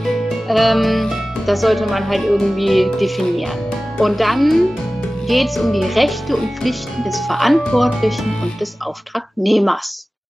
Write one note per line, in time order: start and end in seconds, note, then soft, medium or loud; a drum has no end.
0.00 0.50 A1 medium
0.04 0.30 A3 soft
0.04 0.30 C#4 soft
0.04 0.30 E4 medium
0.04 0.32 B4 medium
0.04 high conga soft
0.30 0.56 E3 medium
0.30 0.56 A3 medium
0.30 0.56 C#4 medium
0.30 0.55 E4 medium
0.30 0.56 A4 medium
0.30 0.38 C#5 loud
0.30 high bongo medium
0.30 high conga medium
0.30 short guiro medium
0.57 1.32 B1 loud
0.57 0.83 A3 soft
0.57 0.83 C#4 soft
0.57 0.82 E4 soft
0.57 1.08 D5 medium
0.57 0.83 E5 loud
0.57 high bongo soft
0.57 high conga soft
0.57 low conga medium
0.57 short guiro medium
0.83 1.10 E5 loud
0.83 muted steel-string acoustic guitar stroke medium
0.83 high bongo medium
0.83 high conga soft
0.83 low conga medium
0.83 long guiro medium
1.10 1.60 F#4 medium
1.10 1.59 E5 loud
1.10 high bongo soft
1.10 high conga soft
1.35 2.60 F#1 medium
1.35 1.60 B2 medium
1.35 1.61 D3 medium
1.35 1.61 A3 medium
1.35 1.61 B3 medium
1.35 1.60 F#4 medium
1.35 high bongo medium
1.35 low bongo medium
1.35 high conga medium
1.35 short guiro medium
1.61 1.88 A3 soft
1.61 1.87 B3 soft
1.61 1.87 C#4 medium
1.61 1.87 F#4 soft
1.61 2.01 D5 loud
1.61 high bongo soft
1.61 high conga medium
1.61 short guiro medium
1.88 2.13 C#3 medium
1.88 2.13 E3 medium
1.88 2.14 A3 medium
1.88 2.14 C#4 medium
1.88 2.13 F#4 medium
1.88 high bongo medium
1.88 high conga soft
1.88 long guiro medium
2.01 2.14 C#5 loud
2.14 2.40 A3 soft
2.14 2.40 C#4 medium
2.14 2.65 E4 medium
2.14 2.40 F#4 soft
2.14 2.63 C#5 medium
2.14 high bongo soft
2.14 high conga soft
2.40 2.65 C#3 medium
2.40 2.66 E3 medium
2.40 2.66 A3 medium
2.40 2.66 C#4 medium
2.40 2.66 F#4 medium
2.40 high bongo medium
2.40 high conga medium
2.40 short guiro medium
2.66 3.42 E1 medium
2.66 2.93 A3 soft
2.66 2.93 C#4 soft
2.66 2.92 F#4 soft
2.66 3.42 B4 medium
2.66 3.18 E5 medium
2.66 high conga soft
2.66 short guiro medium
2.93 muted steel-string acoustic guitar stroke medium
2.93 high bongo medium
2.93 high conga soft
2.93 long guiro medium
3.20 3.71 B4 medium
3.20 high bongo medium
3.20 high conga soft
3.45 4.70 A1 medium
3.45 3.71 B2 medium
3.45 3.71 D3 medium
3.45 3.71 G#3 medium
3.45 3.71 B3 medium
3.45 3.70 E4 medium
3.45 high conga medium
3.45 short guiro medium
3.71 3.98 G#3 soft
3.71 3.97 B3 soft
3.71 3.98 C#4 medium
3.71 3.97 E4 medium
3.71 low bongo medium
3.71 high conga medium
3.71 short guiro medium
3.98 4.23 E3 medium
3.98 4.24 A3 medium
3.98 4.24 C#4 medium
3.98 4.23 E4 medium
3.98 cowbell loud
3.98 high conga soft
3.98 long guiro medium
4.24 4.49 A3 soft
4.24 4.50 C#4 soft
4.24 4.49 E4 medium
4.24 4.50 E4 medium
4.24 high conga soft
4.49 4.75 E3 medium
4.49 4.76 A3 medium
4.49 4.76 C#4 medium
4.49 4.75 E4 medium
4.49 4.76 A4 medium
4.49 cowbell medium
4.49 high conga medium
4.49 short guiro medium
4.76 5.52 B1 medium
4.76 5.02 A3 soft
4.76 5.02 C#4 soft
4.76 5.02 E4 soft
4.76 5.28 B4 medium
4.76 cowbell medium
4.76 high conga soft
4.76 low conga medium
4.76 short guiro medium
5.02 muted steel-string acoustic guitar stroke medium
5.02 cowbell medium
5.02 high conga soft
5.02 low conga medium
5.02 long guiro medium
5.29 5.80 D4 medium
5.29 high conga soft
5.55 6.80 F#1 medium
5.55 5.80 B2 medium
5.55 5.81 D3 medium
5.55 5.81 A3 medium
5.55 5.81 B3 medium
5.55 5.80 F#4 medium
5.55 cowbell medium
5.55 high conga medium
5.55 short guiro medium
5.81 6.07 A3 medium
5.81 6.08 A3 soft
5.81 6.07 B3 soft
5.81 6.07 F#4 medium
5.81 cowbell medium
5.81 high conga medium
5.81 short guiro medium
6.07 6.33 C#3 medium
6.07 6.33 E3 medium
6.07 6.34 A3 medium
6.07 6.34 C#4 medium
6.07 6.33 F#4 medium
6.07 cowbell loud
6.07 high conga soft
6.07 long guiro medium
6.34 6.61 A3 soft
6.34 6.86 C#4 medium
6.34 6.60 C#4 soft
6.34 6.59 F#4 soft
6.34 high conga soft
6.60 6.86 C#3 medium
6.60 6.86 E3 medium
6.60 6.86 A3 medium
6.60 6.86 C#4 medium
6.60 6.86 F#4 medium
6.60 cowbell medium
6.60 high conga medium
6.60 short guiro medium
6.87 7.62 E1 medium
6.87 7.13 A3 soft
6.87 7.13 C#4 soft
6.87 7.12 F#4 soft
6.87 7.38 G#4 medium
6.87 cowbell medium
6.87 high conga soft
6.87 short guiro medium
7.13 muted steel-string acoustic guitar stroke medium
7.13 cowbell loud
7.13 high conga soft
7.13 long guiro medium
7.40 7.91 D4 medium
7.40 high conga soft
7.65 8.12 A1 medium
7.65 7.91 B2 medium
7.65 7.91 D3 medium
7.65 7.91 G#3 medium
7.65 7.92 B3 medium
7.65 7.90 E4 medium
7.65 cowbell medium
7.65 high conga medium
7.65 short guiro medium
7.92 8.18 G#3 soft
7.92 8.18 B3 soft
7.92 8.17 C#4 medium
7.92 8.17 E4 medium
7.92 cowbell medium
7.92 high conga medium
7.92 short guiro medium
8.18 8.43 A1 medium
8.18 8.39 A2 medium
8.18 8.39 E3 medium
8.18 8.43 A3 medium
8.18 8.39 A3 medium
8.18 8.40 C#4 medium
8.18 8.43 E4 medium
8.18 8.40 E4 medium
8.18 8.43 A4 loud
8.18 low bongo loud
8.18 low conga medium
8.18 long guiro loud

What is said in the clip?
Ähm, das sollte man halt irgendwie definieren. Und dann geht es um die Rechte und Pflichten des Verantwortlichen und des Auftragnehmers.